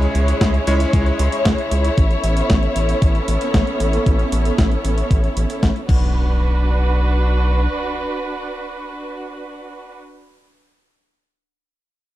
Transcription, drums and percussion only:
0.02 closed hi-hat soft
0.15 closed hi-hat medium
0.28 closed hi-hat medium
0.41 kick loud
0.41 snare loud
0.41 closed hi-hat soft
0.54 closed hi-hat soft
0.67 closed hi-hat medium
0.80 closed hi-hat medium
0.93 kick loud
0.93 closed hi-hat soft
1.06 closed hi-hat soft
1.19 closed hi-hat medium
1.32 closed hi-hat soft
1.45 kick loud
1.45 snare loud
1.45 closed hi-hat soft
1.58 closed hi-hat soft
1.71 closed hi-hat medium
1.85 closed hi-hat soft
1.98 kick loud
1.98 closed hi-hat soft
2.11 closed hi-hat soft
2.24 closed hi-hat medium
2.37 closed hi-hat soft
2.50 kick loud
2.50 snare loud
2.50 closed hi-hat soft
2.63 closed hi-hat soft
2.76 closed hi-hat medium
2.89 closed hi-hat soft
3.02 kick loud
3.02 closed hi-hat soft
3.15 closed hi-hat soft
3.28 closed hi-hat medium
3.41 closed hi-hat soft
3.54 kick loud
3.54 snare loud
3.54 closed hi-hat soft
3.67 closed hi-hat soft
3.80 closed hi-hat medium
3.93 closed hi-hat soft
4.06 kick loud
4.06 closed hi-hat soft
4.19 closed hi-hat soft
4.32 closed hi-hat medium
4.45 closed hi-hat soft
4.58 kick loud
4.58 snare loud
4.58 closed hi-hat soft
4.72 closed hi-hat soft
4.85 closed hi-hat medium
4.98 closed hi-hat soft
5.11 kick loud
5.11 closed hi-hat soft
5.24 closed hi-hat soft
5.37 closed hi-hat medium
5.50 closed hi-hat soft
5.63 kick loud
5.63 snare loud
5.63 closed hi-hat soft
5.76 closed hi-hat soft
5.89 kick loud
5.89 crash medium

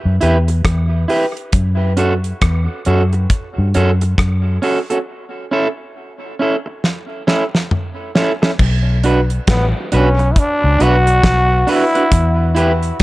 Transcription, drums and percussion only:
0.21 closed hi-hat medium
0.48 closed hi-hat medium
0.65 kick loud
0.65 cross-stick loud
0.65 closed hi-hat medium
1.09 open hi-hat medium
1.37 closed hi-hat medium
1.52 kick loud
1.52 closed hi-hat loud
1.97 closed hi-hat medium
2.24 closed hi-hat soft
2.41 kick loud
2.41 cross-stick loud
2.41 closed hi-hat medium
2.85 closed hi-hat medium
3.13 closed hi-hat soft
3.30 kick loud
3.30 closed hi-hat medium
3.74 closed hi-hat medium
4.01 closed hi-hat medium
4.18 kick loud
4.18 cross-stick loud
4.18 closed hi-hat medium
4.63 open hi-hat medium
4.90 closed hi-hat medium
6.84 snare medium
7.28 snare medium
7.55 snare medium
7.71 mid tom medium
8.15 snare medium
8.43 snare medium
8.59 kick loud
8.59 crash loud
9.04 closed hi-hat medium
9.30 closed hi-hat medium
9.47 kick loud
9.47 snare loud
9.47 closed hi-hat medium
9.92 closed hi-hat medium
10.19 closed hi-hat soft
10.36 kick loud
10.36 closed hi-hat medium
10.80 closed hi-hat medium
11.07 closed hi-hat medium
11.23 kick loud
11.23 snare loud
11.23 closed hi-hat medium
11.68 open hi-hat medium
11.95 closed hi-hat medium
12.12 kick loud
12.12 closed hi-hat loud
12.56 closed hi-hat medium
12.83 closed hi-hat soft
13.00 closed hi-hat medium

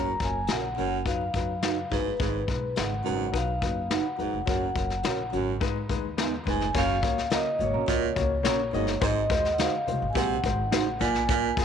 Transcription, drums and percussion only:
0.06 muted conga soft
0.20 kick medium
0.20 closed hi-hat medium
0.47 snare loud
0.47 closed hi-hat medium
0.47 high conga medium
0.64 muted conga soft
0.78 closed hi-hat medium
0.78 high conga medium
1.06 kick medium
1.06 closed hi-hat medium
1.06 muted conga soft
1.21 muted conga soft
1.34 kick medium
1.34 closed hi-hat medium
1.34 high conga soft
1.62 snare loud
1.62 closed hi-hat medium
1.62 muted conga soft
1.62 high conga soft
1.78 muted conga soft
1.91 kick medium
1.91 open hi-hat soft
1.91 low conga medium
2.20 kick loud
2.20 closed hi-hat medium
2.20 muted conga soft
2.20 low conga medium
2.35 muted conga soft
2.48 kick medium
2.48 closed hi-hat medium
2.76 snare loud
2.76 closed hi-hat medium
2.76 muted conga soft
2.76 high conga medium
2.91 muted conga soft
3.04 closed hi-hat medium
3.04 high conga medium
3.34 kick medium
3.34 closed hi-hat medium
3.48 muted conga soft
3.62 kick medium
3.62 closed hi-hat medium
3.62 high conga soft
3.90 snare loud
3.90 closed hi-hat medium
3.90 muted conga soft
3.90 high conga soft
4.19 closed hi-hat medium
4.19 low conga medium
4.47 kick loud
4.47 closed hi-hat medium
4.47 muted conga soft
4.47 low conga medium
4.61 muted conga soft
4.76 kick medium
4.76 closed hi-hat medium
4.90 snare soft
5.03 snare loud
5.03 closed hi-hat medium
5.03 muted conga soft
5.03 high conga medium
5.19 muted conga soft
5.33 closed hi-hat medium
5.33 high conga medium
5.61 kick medium
5.61 closed hi-hat medium
5.76 muted conga soft
5.89 kick medium
5.89 closed hi-hat medium
5.89 high conga medium
6.18 snare loud
6.18 closed hi-hat medium
6.18 muted conga soft
6.18 high conga soft
6.46 kick medium
6.46 closed hi-hat medium
6.46 low conga medium
6.61 snare soft
6.74 kick loud
6.74 crash medium
6.74 muted conga soft
6.74 low conga medium
6.89 muted conga soft
7.03 kick loud
7.03 closed hi-hat medium
7.18 snare soft
7.30 snare loud
7.30 closed hi-hat medium
7.30 muted conga soft
7.30 high conga medium
7.46 muted conga soft
7.59 closed hi-hat medium
7.59 high conga medium
7.59 low conga medium
7.88 kick medium
7.88 closed hi-hat medium
8.02 muted conga soft
8.16 kick medium
8.16 closed hi-hat medium
8.16 high conga medium
8.45 snare loud
8.45 closed hi-hat medium
8.45 muted conga soft
8.45 high conga soft
8.73 closed hi-hat medium
8.73 low conga medium
8.87 snare soft
9.01 kick loud
9.01 closed hi-hat medium
9.01 low conga medium
9.16 muted conga soft
9.30 kick loud
9.30 closed hi-hat medium
9.45 snare soft
9.58 snare loud
9.58 closed hi-hat medium
9.58 muted conga soft
9.58 high conga medium
9.73 muted conga soft
9.87 closed hi-hat medium
9.87 high conga medium
9.87 low conga medium
10.15 kick loud
10.15 closed hi-hat medium
10.30 muted conga soft
10.44 kick medium
10.44 closed hi-hat medium
10.44 high conga soft
10.72 snare loud
10.72 closed hi-hat medium
10.72 muted conga soft
10.72 high conga soft
11.00 kick medium
11.00 closed hi-hat medium
11.00 low conga medium
11.15 snare soft
11.29 kick loud
11.29 closed hi-hat medium
11.29 muted conga soft
11.29 low conga medium
11.57 kick loud
11.57 closed hi-hat medium

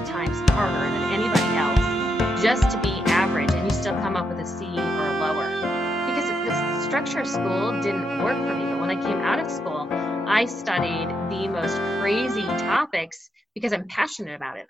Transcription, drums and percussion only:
0.26 floor tom medium
0.48 kick loud
0.48 floor tom loud
1.35 snare loud
1.77 kick medium
1.77 floor tom medium
2.20 floor tom medium
2.62 kick medium
2.84 floor tom medium
3.07 snare medium
3.49 mid tom medium
3.70 floor tom medium

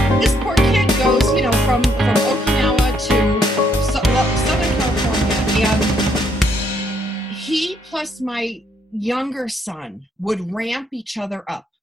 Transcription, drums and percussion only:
0.26 kick medium
0.26 closed hi-hat medium
0.57 kick loud
0.57 closed hi-hat medium
0.89 snare loud
0.89 closed hi-hat medium
0.89 tambourine medium
1.21 kick loud
1.21 closed hi-hat medium
1.52 closed hi-hat loud
1.84 kick loud
1.84 closed hi-hat medium
2.16 snare loud
2.16 closed hi-hat medium
2.16 tambourine medium
2.47 closed hi-hat medium
2.79 kick medium
2.79 closed hi-hat medium
3.10 closed hi-hat medium
3.42 snare loud
3.42 closed hi-hat loud
3.42 tambourine medium
3.73 closed hi-hat medium
4.05 kick loud
4.05 crash loud
4.36 floor tom soft
4.45 snare soft
4.53 floor tom soft
4.62 snare soft
4.71 floor tom medium
4.79 snare medium
4.87 floor tom medium
4.96 snare medium
5.04 floor tom medium
5.13 snare medium
5.21 floor tom medium
5.30 snare medium
5.38 floor tom medium
5.47 snare medium
5.55 floor tom medium
5.64 snare medium
5.72 floor tom medium
5.81 snare medium
5.90 floor tom medium
5.98 snare medium
6.07 floor tom medium
6.15 snare medium
6.42 kick loud
6.42 crash loud

